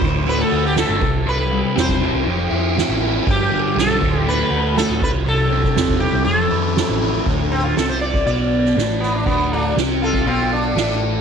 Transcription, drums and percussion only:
0.01 kick, ride, low conga
0.14 high conga
0.26 ride, high conga
0.51 ride
0.76 snare, ride, low conga
1.01 kick, ride, low conga
1.26 ride
1.39 high conga
1.52 ride
1.77 snare, ride
1.89 kick, high conga
2.01 ride, low conga
2.13 high conga
2.26 ride, high conga
2.52 ride
2.76 snare, ride, low conga
3.00 ride, low conga
3.27 kick, ride
3.38 high conga
3.52 ride
3.78 snare, ride
3.88 high conga
4.01 kick, ride, low conga
4.13 high conga
4.25 ride, high conga
4.52 ride
4.76 snare, ride, low conga
5.01 kick, ride, low conga
5.26 ride
5.38 high conga
5.50 ride, low conga
5.64 kick
5.76 snare, ride
5.89 kick, high conga
6.01 ride, low conga
6.14 high conga
6.25 ride, high conga
6.51 ride
6.76 snare, ride, high conga
6.89 high conga
7.01 ride, low conga
7.14 low conga
7.26 kick, ride
7.51 ride
7.76 snare, ride
7.90 snare
8.01 ride
8.14 kick
8.26 ride
8.52 ride
8.65 snare
8.77 snare, ride
9.02 snare, ride
9.26 kick, ride
9.52 ride
9.76 snare, ride
10.02 ride
10.14 kick
10.27 ride
10.52 ride
10.76 snare, ride
10.90 snare
11.01 ride

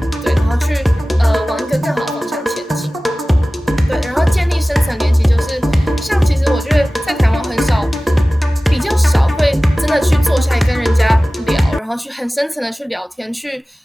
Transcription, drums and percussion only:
0.02 cross-stick, cabasa
0.12 open hi-hat
0.26 cross-stick, high conga, cabasa
0.37 kick, cabasa
0.51 cross-stick, cabasa
0.61 open hi-hat
0.75 cabasa
0.86 kick, cross-stick, cabasa
0.99 cabasa
1.10 cross-stick, open hi-hat
1.24 cabasa
1.34 cross-stick, cabasa
1.48 cabasa
1.59 cross-stick, open hi-hat, high conga
1.73 mid tom, cabasa
1.83 cabasa
1.97 cross-stick, cabasa
2.08 open hi-hat
2.21 cross-stick, high conga, cabasa
2.32 cabasa
2.46 cross-stick, cabasa
2.56 open hi-hat, high conga
2.70 cross-stick, mid tom, cabasa
2.81 cabasa
2.94 cabasa
3.05 cross-stick, open hi-hat
3.19 cabasa
3.29 kick, cabasa
3.43 cross-stick, cabasa
3.54 open hi-hat, high conga
3.67 cross-stick, mid tom, cabasa
3.78 finger snap, kick, cabasa
3.92 cross-stick, cabasa
4.03 open hi-hat
4.17 high conga, cabasa
4.27 kick, cross-stick, cabasa
4.41 cabasa
4.51 cross-stick, open hi-hat
4.66 cabasa
4.76 finger snap, kick, cross-stick, cabasa
4.90 cabasa
5.00 cross-stick, open hi-hat
5.14 cabasa
5.24 kick, cabasa
5.38 cross-stick, cabasa
5.49 open hi-hat
5.63 cross-stick, mid tom, cabasa
5.73 finger snap, kick, cabasa
5.86 cross-stick, cabasa
5.98 open hi-hat
6.11 cross-stick, high conga, cabasa
6.22 kick, cabasa
6.36 cabasa
6.47 cross-stick, open hi-hat
6.60 cabasa
6.71 finger snap, kick, cross-stick, cabasa
6.85 cabasa
6.95 cross-stick, open hi-hat
7.08 cabasa
7.20 kick, cross-stick, cabasa
7.34 cabasa
7.44 open hi-hat, high conga
7.58 cross-stick, mid tom, cabasa
7.68 finger snap, kick, cabasa
7.82 cross-stick, cabasa
7.93 open hi-hat
8.07 cross-stick, high conga, cabasa
8.17 kick, cabasa
8.31 cross-stick, cabasa
8.42 open hi-hat
8.56 cabasa
8.66 finger snap, kick, cross-stick, cabasa
8.80 cabasa
8.90 cross-stick, open hi-hat
9.03 cabasa
9.15 kick, cross-stick, cabasa
9.29 cabasa
9.39 kick, cross-stick, open hi-hat
9.53 mid tom, cabasa
9.63 finger snap, kick, cabasa
9.77 cross-stick, cabasa
9.88 open hi-hat
10.02 cross-stick, high conga, cabasa
10.12 kick, cabasa
10.26 cross-stick, cabasa
10.37 open hi-hat
10.51 cross-stick, cabasa
10.61 finger snap, kick, cabasa
10.75 cabasa
10.86 cross-stick, open hi-hat
10.99 cabasa
11.10 kick, cabasa
11.24 cross-stick, cabasa
11.34 open hi-hat, high conga
11.48 cross-stick, mid tom, cabasa
11.59 finger snap, kick, cabasa
11.73 cross-stick, cabasa

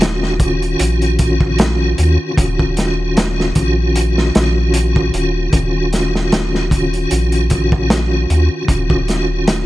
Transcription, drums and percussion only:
0.01 snare, closed hi-hat
0.23 snare
0.40 kick, closed hi-hat
0.62 closed hi-hat
0.79 closed hi-hat
1.02 closed hi-hat
1.19 kick, closed hi-hat
1.41 kick
1.58 snare, closed hi-hat
1.98 closed hi-hat
2.38 kick, closed hi-hat
2.59 kick
2.77 snare, closed hi-hat
3.17 snare, closed hi-hat
3.40 snare
3.55 kick, closed hi-hat
3.96 closed hi-hat
4.18 snare
4.35 snare, closed hi-hat
4.74 closed hi-hat
4.96 kick
5.14 closed hi-hat
5.53 kick, closed hi-hat
5.93 snare, closed hi-hat
6.16 snare
6.32 snare, closed hi-hat
6.55 snare
6.71 kick, closed hi-hat
6.94 closed hi-hat
7.11 closed hi-hat
7.32 closed hi-hat
7.50 kick, closed hi-hat
7.72 kick
7.90 snare, closed hi-hat
8.30 closed hi-hat
8.68 kick, closed hi-hat
8.90 kick
9.08 snare, closed hi-hat
9.48 snare, closed hi-hat

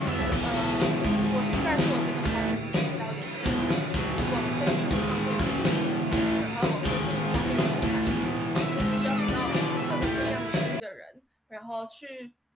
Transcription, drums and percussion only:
0.07 mid tom
0.19 floor tom
0.32 kick, crash
0.80 snare, crash
1.04 kick
1.29 crash
1.53 kick
1.77 snare, crash
2.26 kick, crash
2.73 snare, crash
3.21 crash
3.46 kick
3.69 snare, crash
3.94 kick
4.18 kick, crash
4.66 snare, crash
4.91 kick
5.16 crash
5.39 kick
5.64 snare, crash
6.13 kick, crash
6.61 snare, crash
6.85 kick
7.11 crash
7.34 kick
7.57 snare, crash
7.82 kick
8.06 kick, crash
8.55 snare, crash
8.80 kick
9.04 crash
9.28 kick
9.53 snare, crash
10.02 kick, crash
10.53 snare, crash

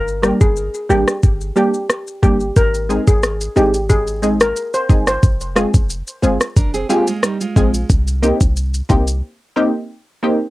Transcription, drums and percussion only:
0.08 maracas
0.23 cross-stick, maracas
0.41 kick, maracas
0.56 maracas
0.74 maracas
0.90 maracas
1.08 cross-stick, maracas
1.23 kick, maracas
1.41 maracas
1.56 maracas
1.74 maracas
1.90 cross-stick, maracas
2.08 maracas
2.23 kick, maracas
2.40 maracas
2.56 kick, shaker, maracas
2.74 shaker, maracas
2.90 shaker, maracas
3.07 kick, shaker, maracas
3.23 cross-stick, maracas, shaker
3.41 maracas, shaker
3.56 high timbale, maracas, shaker
3.74 shaker, maracas
3.89 kick, maracas, shaker
4.07 shaker, maracas
4.23 maracas, shaker
4.40 cross-stick, maracas, shaker
4.56 shaker, maracas
4.74 maracas, shaker
4.90 kick, maracas, shaker
5.07 cross-stick, maracas, shaker
5.23 kick, maracas, shaker
5.41 maracas, shaker
5.56 cross-stick, shaker, maracas
5.74 kick, shaker, maracas
5.89 maracas, shaker
6.07 maracas, shaker
6.23 maracas, shaker
6.41 cross-stick, shaker, maracas
6.56 kick, shaker, maracas
6.74 shaker, maracas
6.90 shaker, maracas
7.07 shaker, maracas
7.23 cross-stick, shaker, maracas
7.41 maracas, shaker
7.56 kick, maracas, shaker
7.74 maracas, shaker
7.90 kick, shaker, maracas
8.07 shaker, maracas
8.23 shaker, maracas
8.41 kick, shaker, maracas
8.56 maracas, shaker
8.74 shaker, maracas
8.89 kick, high timbale, maracas, shaker
9.07 shaker, maracas

